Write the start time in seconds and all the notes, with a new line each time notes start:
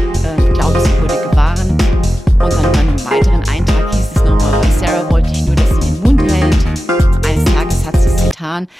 Already playing: F3 F4 G4 G#4 C5 D#5
0.14 F1, closed hi-hat, open hi-hat
0.38 F1 F3 F4 G4 G#4 C5 D#5, kick, closed hi-hat
0.51 kick
0.61 F1, open hi-hat
0.75 F3 F4 G4 G#4 C5 D#5, snare
0.85 F3 F4 G4 G#4 C5 D#5, kick, snare, closed hi-hat, open hi-hat
0.98 F1
1.09 F3 F4 G4 G#4 C5 D#5, closed hi-hat, open hi-hat
1.33 F1, kick, closed hi-hat
1.46 snare
1.56 closed hi-hat, open hi-hat
1.69 D#2
1.79 F3 F4 G4 G#4 C5 D#5, kick, snare, closed hi-hat
1.93 kick
2.03 F1, closed hi-hat, open hi-hat
2.17 closed hi-hat
2.27 F1, kick, closed hi-hat
2.40 F3 F4 G4 G#4 C5 D#5
2.51 F1, closed hi-hat, open hi-hat
2.63 F3 F4 G4 G#4 C5 D#5, snare
2.74 kick, snare, closed hi-hat
2.87 F1, snare
2.98 closed hi-hat, open hi-hat
3.11 G#3 F4 G#4 A#4 C5 F5
3.22 G#1, kick, closed hi-hat
3.35 closed hi-hat
3.45 closed hi-hat, open hi-hat
3.58 F1
3.68 G#3 F4 G#4 A#4 C5 D#5, kick, snare, closed hi-hat
3.92 G#1, closed hi-hat, open hi-hat
4.16 G#1 G#3 F4 G#4 A#4 C5 D#5, kick, closed hi-hat
4.29 kick
4.40 G#1, open hi-hat
4.53 G#3 F4 G#4 A#4 C5 D#5, snare
4.63 D#3 F4 G#4 A#4 C5 D#5, kick, snare, closed hi-hat, open hi-hat
4.76 G#1
4.87 D#3 F4 G4 C5 C#5 D#5, closed hi-hat, open hi-hat
5.11 D#2, kick, closed hi-hat
5.24 snare
5.34 closed hi-hat, open hi-hat
5.47 C#2
5.57 D#3 F4 G4 C5 C#5 D#5, kick, snare, closed hi-hat
5.71 kick
5.81 D#2, closed hi-hat, open hi-hat
5.95 closed hi-hat
6.05 D#2, kick, closed hi-hat
6.18 D#3 F4 G4 C5 C#5 D#5
6.29 D#2, closed hi-hat, open hi-hat
6.41 D#3 F4 G4 C5 C#5 D#5, snare
6.52 kick, snare, closed hi-hat
6.65 D#2, snare
6.76 closed hi-hat, open hi-hat
6.89 F3 F4 G4 G#4 C5 F5
7.00 F1, kick, closed hi-hat, cabasa
7.13 closed hi-hat, cabasa
7.23 A#4, closed hi-hat, open hi-hat, cabasa
7.36 D#2 A#4, cabasa
7.46 F3 F4 G4 G#4 C5 D#5, kick, snare, closed hi-hat, cabasa
7.60 cabasa
7.70 F1, closed hi-hat, open hi-hat, cabasa
7.84 cabasa
7.94 F1 F3 F4 G4 G#4 C5 D#5, kick, closed hi-hat, cabasa
8.07 kick, cabasa
8.18 F1, open hi-hat, cabasa